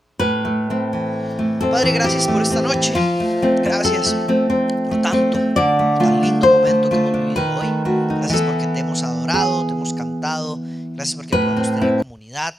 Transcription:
0.20 2.92 A2 soft
0.20 1.56 B4 medium
0.45 0.69 A3 soft
0.70 1.37 A3 soft
0.70 1.62 C4 soft
0.93 1.82 E3 soft
1.39 1.61 A3 soft
1.61 2.27 A3 soft
1.61 2.51 C4 soft
1.61 2.03 A4 medium
1.83 2.73 E3 soft
2.04 2.92 G4 medium
2.28 2.49 A3 soft
2.51 2.92 A3 soft
2.51 2.93 C4 soft
2.74 2.96 E3 soft
2.95 5.53 F3 soft
2.95 3.82 F4 medium
3.20 3.41 A3 soft
3.42 4.05 A3 soft
3.42 3.64 C4 soft
3.66 4.28 C4 soft
3.85 5.08 A4 medium
4.06 4.27 A3 soft
4.28 4.90 A3 soft
4.28 4.48 C4 soft
4.50 5.12 C4 soft
4.91 5.11 A3 soft
5.12 5.52 A3 soft
5.12 5.33 C4 soft
5.34 5.56 C4 soft
5.56 7.32 D3 medium
5.56 6.41 D5 medium
5.79 5.99 A3 soft
6.00 6.65 A3 soft
6.00 6.90 F4 soft
6.23 7.12 D4 soft
6.43 7.31 C5 medium
6.67 6.90 A3 soft
6.91 7.32 A3 soft
6.91 7.33 F4 soft
7.14 7.36 D4 soft
7.36 8.29 D#3 soft
7.36 8.29 B4 medium
7.61 7.84 A3 soft
7.85 8.29 A3 soft
7.85 8.29 F#4 soft
8.10 8.34 D#4 soft
8.29 11.26 E3 soft
8.29 11.27 B3 soft
8.29 11.28 E4 soft
8.34 9.30 A4 medium
9.34 10.28 G#4 soft
11.32 12.02 A2 soft
11.32 12.02 B4 medium
11.57 11.80 C4 soft
11.81 12.02 C4 soft
11.81 12.02 E4 soft

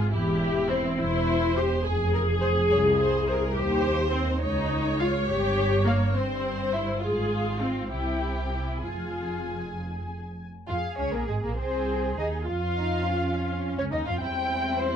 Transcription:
0.00 0.12 F4 loud
0.00 0.12 G#4 medium
0.12 0.84 E1 medium
0.12 0.84 E2 medium
0.12 0.97 E4 medium
0.12 0.68 G4 loud
0.68 0.98 C4 medium
0.68 0.83 C5 medium
0.98 1.70 E1 medium
0.98 1.71 E2 medium
0.98 1.56 E4 loud
0.98 1.83 C5 medium
1.56 1.85 G4 medium
1.56 1.69 C5 medium
1.84 2.56 F1 medium
1.84 2.56 F2 medium
1.84 3.52 G#4 loud
1.84 2.13 G#4 medium
2.14 2.22 A#4 medium
2.41 2.55 C5 medium
2.41 2.50 C5 medium
2.70 3.41 C2 medium
2.70 2.79 C#5 medium
3.00 3.27 C5 medium
3.26 3.56 A#4 medium
3.26 3.40 C5 medium
3.55 4.28 D#2 medium
3.55 4.12 G4 loud
3.55 4.43 C5 medium
4.12 4.41 C4 medium
4.12 4.26 C5 medium
4.41 5.14 C#2 medium
4.41 4.98 D#4 loud
4.41 6.12 C#5 medium
4.99 5.28 F4 medium
4.99 5.13 F5 medium
5.28 6.01 G1 medium
5.28 6.01 G2 medium
5.28 5.85 G4 loud
5.86 6.15 A#3 medium
5.86 6.00 F5 medium
6.15 6.87 G1 medium
6.15 6.87 G2 medium
6.15 6.73 C4 medium
6.15 7.02 C5 medium
6.72 7.02 E4 medium
6.72 6.86 E5 medium
7.02 7.87 G#1 medium
7.02 7.87 G#2 medium
7.02 7.91 F4 medium
7.02 7.60 G#4 medium
7.02 7.87 F5 medium
7.61 7.91 C4 medium
7.90 8.82 C2 medium
7.90 8.82 C3 medium
7.90 8.50 E4 medium
7.90 8.81 G4 medium
7.90 8.84 G5 medium
8.51 8.82 E4 medium
8.83 10.49 F1 soft
8.83 10.49 F2 soft
8.83 9.77 F4 medium
8.83 10.20 G#4 medium
8.83 10.45 G#5 medium
10.68 10.77 F2 medium
10.68 10.76 F4 medium
10.68 10.77 F4 medium
10.68 11.54 G#4 medium
10.68 10.97 F5 medium
10.97 11.13 C#2 medium
10.97 11.13 C#4 medium
10.97 11.04 C#4 medium
10.97 11.13 C#5 medium
11.12 11.28 A#1 medium
11.12 11.27 A#3 medium
11.12 11.28 A#3 medium
11.12 11.28 A#4 medium
11.27 11.43 G#1 medium
11.27 11.43 G#3 medium
11.27 11.34 G#3 medium
11.27 11.34 G#4 medium
11.42 11.58 A#1 medium
11.42 11.57 A#3 medium
11.42 11.58 A#4 medium
11.56 12.17 C2 medium
11.56 12.15 C4 medium
11.56 12.44 G#4 medium
11.56 12.16 C5 medium
12.16 12.46 D#2 medium
12.16 12.45 D#4 medium
12.16 12.26 D#5 medium
12.45 13.77 F2 medium
12.45 13.75 F4 medium
12.45 12.54 F4 medium
12.45 13.75 F5 medium
12.75 13.04 D#4 medium
13.04 14.21 C#4 medium
13.77 13.92 C#2 medium
13.77 13.92 C#4 medium
13.77 13.84 C#4 medium
13.77 13.84 C#5 medium
13.90 13.98 D#2 medium
13.90 14.06 D#4 medium
13.90 13.98 D#5 medium
14.06 14.13 F2 medium
14.06 14.12 F4 medium
14.06 14.21 F4 medium
14.06 14.21 F5 medium
14.20 14.96 E2 medium
14.20 14.96 G3 medium
14.20 14.96 C4 medium
14.20 14.96 E4 medium
14.20 14.96 C5 medium
14.20 14.79 G5 medium
14.79 14.96 C5 medium

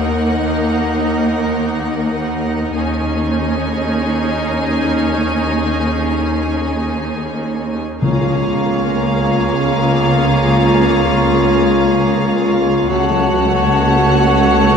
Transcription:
0.00 2.72 D#2 medium
0.00 2.72 A#3 soft
0.00 2.72 D#4 soft
0.00 2.72 A#4 soft
0.00 2.72 F#5 soft
2.76 7.78 D#2 medium
2.76 7.78 C#4 soft
2.76 7.78 D#4 soft
2.76 7.78 G#4 soft
2.76 7.78 G#5 soft
8.02 12.86 C#2 soft
8.02 12.87 C#2 soft
8.02 9.21 C#3 medium
8.02 10.45 C#3 medium
8.02 12.86 A#3 medium
8.02 12.87 A#3 soft
8.02 12.86 F4 soft
8.02 12.86 G#4 soft
8.02 12.87 C#5 soft
8.02 12.86 F5 soft
8.02 12.86 A#5 soft
8.23 10.04 G#3 soft
8.44 9.84 F4 soft
8.64 9.64 A#4 soft
8.85 11.27 G#4 soft
9.05 9.44 F5 soft
9.25 11.67 A#5 soft
9.45 11.46 F5 soft
9.65 11.07 A#4 soft
9.86 10.85 F4 soft
10.05 10.65 G#3 soft
10.46 12.88 C#3 soft
10.67 12.47 G#3 soft
10.87 12.27 F4 soft
11.08 12.07 A#4 soft
11.28 12.93 G#4 soft
11.48 11.87 F5 soft
11.68 12.93 A#5 soft
11.88 12.93 F5 soft
12.08 12.93 A#4 soft
12.29 12.93 F4 soft
12.48 12.93 G#3 soft
12.69 14.76 C#4 soft
12.89 14.76 C#2 medium
12.89 14.76 C#3 medium
12.89 14.76 A3 medium
12.89 14.76 F#4 medium
12.89 14.76 C#5 medium
12.89 14.76 F#5 medium
12.89 14.76 A5 medium
13.10 14.76 F#3 soft
13.30 13.70 F#4 soft
13.51 14.49 A4 soft
13.71 14.69 F#4 medium
13.91 14.29 F#5 soft
14.10 14.76 A5 medium
14.31 14.76 F#5 medium
14.50 14.76 A4 soft
14.70 14.76 F#4 medium

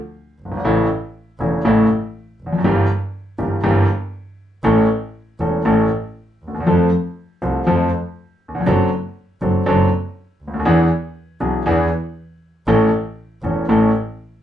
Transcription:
0.39 0.64 G1 medium
0.45 0.51 F#1 soft
0.52 0.58 G1 medium
0.57 0.64 G#1 medium
0.64 0.85 A1 medium
0.64 0.86 A1 medium
0.64 0.86 A2 medium
0.64 0.86 C#3 medium
0.64 0.86 E3 medium
0.64 0.86 A3 medium
0.64 0.86 E4 medium
1.40 1.61 E1 medium
1.40 1.61 E2 medium
1.40 1.61 C#3 soft
1.40 1.61 E3 soft
1.40 1.61 A3 soft
1.40 1.61 E4 soft
1.65 1.85 A1 medium
1.65 1.86 A1 medium
1.65 1.86 A2 medium
1.65 1.85 C#3 medium
1.65 1.86 E3 medium
1.65 1.86 A3 medium
1.65 1.86 E4 medium
2.39 2.63 F1 medium
2.46 2.52 E2 soft
2.53 2.58 F2 medium
2.58 2.64 F#2 medium
2.64 2.85 G1 medium
2.64 2.85 G2 medium
2.64 2.85 E3 medium
2.64 2.85 G3 medium
2.64 2.85 A#3 medium
2.64 2.85 G4 medium
3.38 3.60 G1 medium
3.38 3.60 G2 medium
3.38 3.60 E3 soft
3.38 3.60 G3 soft
3.38 3.60 A#3 soft
3.38 3.60 G4 medium
3.64 3.85 G1 medium
3.64 3.85 G2 medium
3.64 3.85 E3 medium
3.64 3.85 G3 medium
3.64 3.85 A#3 medium
3.64 3.85 G4 medium
4.64 4.85 A1 medium
4.64 4.85 A2 medium
4.64 4.85 E3 medium
4.64 4.85 A3 medium
4.64 4.85 C#4 medium
4.64 4.85 A4 medium
5.40 5.61 E1 medium
5.40 5.61 E1 soft
5.40 5.61 E2 soft
5.40 5.61 E3 soft
5.40 5.61 A3 soft
5.40 5.61 C#4 soft
5.40 5.61 A4 soft
5.65 5.86 A1 medium
5.65 5.87 A1 medium
5.65 5.86 A2 medium
5.65 5.86 E3 medium
5.65 5.86 A3 medium
5.65 5.86 C#4 medium
5.65 5.87 A4 medium
6.42 6.66 D#2 medium
6.48 6.54 D2 soft
6.54 6.60 D#2 soft
6.60 6.67 E2 medium
6.67 6.88 F2 medium
6.67 6.88 F3 medium
6.67 6.88 A3 medium
6.67 6.88 C4 medium
6.67 6.88 A4 medium
7.42 7.63 C2 medium
7.42 7.64 C2 medium
7.42 7.63 C3 soft
7.42 7.63 F3 soft
7.42 7.63 A3 soft
7.42 7.63 C4 soft
7.42 7.63 A4 soft
7.67 7.88 F2 medium
7.67 7.89 F2 medium
7.67 7.88 F3 medium
7.67 7.88 A3 medium
7.67 7.88 C4 medium
7.67 7.88 A4 medium
8.48 8.55 D#2 soft
8.55 8.61 E2 medium
8.61 8.67 F2 medium
8.66 8.88 F#1 medium
8.66 8.88 F#2 medium
8.66 8.88 F#3 medium
8.66 8.88 C4 medium
8.66 8.88 D4 medium
8.66 8.88 A4 medium
9.41 9.63 F#1 medium
9.41 9.63 F#2 medium
9.41 9.63 F#3 medium
9.41 9.63 C4 soft
9.41 9.63 D4 soft
9.41 9.63 A4 medium
9.66 9.88 F#1 medium
9.66 9.88 F#2 medium
9.66 9.88 F#3 medium
9.66 9.88 C4 medium
9.66 9.88 D4 medium
9.66 9.88 A4 medium
10.41 10.65 D2 medium
10.48 10.54 C#2 soft
10.54 10.60 D2 medium
10.59 10.66 D#2 medium
10.65 10.87 E2 medium
10.65 10.87 E3 medium
10.65 10.87 B3 medium
10.65 10.87 D4 medium
10.65 10.87 G#4 medium
11.40 11.62 B1 medium
11.40 11.62 B2 medium
11.40 11.62 E3 soft
11.40 11.62 B3 soft
11.40 11.62 D4 soft
11.40 11.62 G#4 medium
11.66 11.87 E2 medium
11.66 11.87 E2 loud
11.66 11.87 E3 medium
11.66 11.87 B3 medium
11.66 11.87 D4 medium
11.66 11.88 G#4 medium
12.67 12.88 A1 medium
12.67 12.88 A2 medium
12.67 12.88 E3 medium
12.67 12.88 A3 medium
12.67 12.88 C#4 medium
12.67 12.89 A4 medium
13.43 13.64 E1 medium
13.43 13.64 E2 medium
13.43 13.64 E3 soft
13.43 13.64 A3 soft
13.43 13.65 C#4 soft
13.43 13.65 A4 soft
13.68 13.90 A1 medium
13.68 13.90 A2 medium
13.68 13.90 E3 medium
13.68 13.90 A3 medium
13.68 13.90 C#4 medium
13.68 13.90 A4 medium

